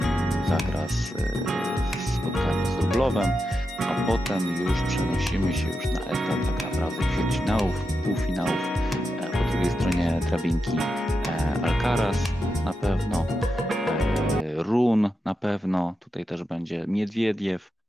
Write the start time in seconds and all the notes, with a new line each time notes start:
Already playing: A#6
0.00 F#1 F#3 A#3 C#4 F4 G#4, kick, shaker
0.17 high conga, shaker
0.31 low conga, shaker
0.47 F#2, low conga, shaker
0.59 finger snap, kick, shaker
0.76 shaker
0.89 A#1, shaker
1.06 shaker
1.18 kick, shaker
1.35 low conga, shaker
1.46 F#3 A#3 C#4 F4 G#4, low conga, shaker
1.64 shaker
1.77 kick, shaker
1.93 finger snap, high conga, low conga
2.06 A#1, shaker
2.23 low conga, shaker
2.34 F#1 F#3 A#3 C#4 F4 G#4 A#4, kick, shaker
2.51 high conga, shaker
2.64 low conga, shaker
2.80 F#2, shaker
2.91 C#5, finger snap, kick, shaker
3.10 low conga, shaker
3.21 A#1 F5, shaker
3.39 shaker
3.51 kick, shaker
3.68 shaker
3.78 F#3 A#3 C#4 F4 G#4, low conga, shaker
3.97 low conga, shaker
4.10 kick, shaker
4.26 finger snap, high conga, low conga, shaker
4.40 shaker
4.56 shaker
4.66 B1 F#3 B3 C#4 D#4 A#4, kick, shaker
4.84 high conga, shaker
4.97 F#4, low conga, shaker
5.12 F#1 A#4, shaker
5.26 finger snap, kick, shaker
5.42 D#4, low conga, shaker
5.55 D#2 D#4, shaker
5.72 shaker
5.83 F#4, kick, shaker
6.00 A#4, shaker
6.12 F#3 B3 C#4 D#4 A#4, low conga, shaker
6.29 D#4, low conga, shaker
6.42 D#4, kick, shaker
6.58 finger snap, high conga, low conga
6.71 D#2 F#4, shaker
6.87 A#4, shaker
6.99 B1 F#3 B3 C#4 D#4 A#4, kick, shaker
7.17 D#4, high conga, low conga, shaker
7.30 D#4, low conga, shaker
7.47 F#1, shaker
7.59 F#4, finger snap, kick, shaker
7.75 A#4, shaker
7.88 D#2, shaker
8.05 D#4, low conga, shaker
8.17 D#4, kick, shaker
8.35 shaker
8.45 F#3 B3 C#4 D#4 F#4 A#4, low conga, shaker
8.63 A#4, shaker
8.75 kick, shaker
8.91 D#4, finger snap, high conga, low conga, shaker
9.04 D#4, shaker
9.22 shaker
9.32 A#1 G#3 A#3 C#4 F4 G#4 A#4, kick, shaker
9.50 A#4, high conga, shaker
9.63 low conga, shaker
9.79 F1 F4, low conga, shaker
9.92 F4, finger snap, kick, shaker
10.09 shaker
10.21 D#2 G#4, shaker
10.37 A#4, shaker
10.50 kick, shaker
10.67 F4, low conga, shaker
10.77 G#3 A#3 C#4 F4 A#4, low conga, shaker
10.97 shaker
11.08 G#4, kick, shaker
11.24 A#4, finger snap, high conga, low conga
11.38 C#2, shaker
11.53 F4, low conga, shaker
11.65 A#1 G#3 A#3 C#4 F4 A#4, kick, shaker
11.82 high conga, shaker
11.95 G#4, low conga, shaker
12.12 F1 A#4, shaker
12.25 finger snap, kick, shaker
12.41 F4, low conga, shaker
12.54 D#2 F4, shaker
12.72 shaker
12.83 G#1 G#4, kick, shaker
12.99 A#4, shaker
13.12 F1 C#5, low conga, shaker
13.28 F5, low conga, shaker
13.41 C#5, kick, cross-stick, shaker
13.57 F5, cross-stick, high conga, low conga, shaker
13.69 G#3 A#3 C#4 F4 A#4 C#5, cross-stick, shaker
13.87 F4, cross-stick, shaker
13.98 G#1 G#3 B3 C#4 F#4 A#4, kick, shaker
14.16 D#4, closed hi-hat, shaker
14.29 F#4, high conga, low conga, shaker